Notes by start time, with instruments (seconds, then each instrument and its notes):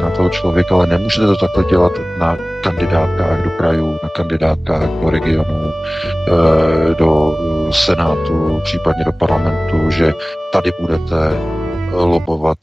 Already playing: upright bass G1, twelve-string acoustic guitar G3 A3 B3 A4 D5, harmonica E5
0.32 twelve-string acoustic guitar G3 B3, harmonica D5
1.13 upright bass A1, twelve-string acoustic guitar G3 B3
1.54 upright bass D2, twelve-string acoustic guitar G3 A3 B3 A4, harmonica C#5
1.95 upright bass G1, twelve-string acoustic guitar G3 B3, harmonica B4
2.35 twelve-string acoustic guitar G3 B3, harmonica B4
2.77 upright bass F#1, twelve-string acoustic guitar F#2 E3 F#3 A3 A4 D5, harmonica A4
3.58 twelve-string acoustic guitar F#2 E3 F#3, harmonica D5
4.40 upright bass E1, twelve-string acoustic guitar F#2 E3 F#3
4.80 upright bass A1, twelve-string acoustic guitar F#2 E3 F#3 A3 A4 D5
5.22 upright bass F#1, twelve-string acoustic guitar F#2 E3 F#3, harmonica F#4 B4 D5
5.62 upright bass F#1, twelve-string acoustic guitar F#2 E3 F#3
6.02 upright bass F#1, twelve-string acoustic guitar F#2 E3 F#3
6.43 upright bass G1, twelve-string acoustic guitar G3 A3 B3 A4 D5, harmonica E5
6.83 twelve-string acoustic guitar G3 B3
6.88 harmonica D5
7.66 upright bass A1
8.06 upright bass D2, twelve-string acoustic guitar G3 A3 B3 A4
8.11 harmonica C#5
8.46 upright bass G1, twelve-string acoustic guitar G3, harmonica D5
8.86 twelve-string acoustic guitar G3 B3, harmonica F#5
9.28 upright bass F#1, twelve-string acoustic guitar F#2 E3 F#3 A3 A4 D5, harmonica A4 C#5 E5
10.08 twelve-string acoustic guitar F#2 E3 F#3
10.13 harmonica D5
10.90 upright bass E1, twelve-string acoustic guitar F#2 E3 F#3, cello F#4
11.30 upright bass A1, twelve-string acoustic guitar F#2 E3 F#3 A3 A4 D5, cello E4
11.72 upright bass F#1, twelve-string acoustic guitar F#2 E3 F#3
12.11 upright bass F#1, twelve-string acoustic guitar F#2 E3 F#3, cello D4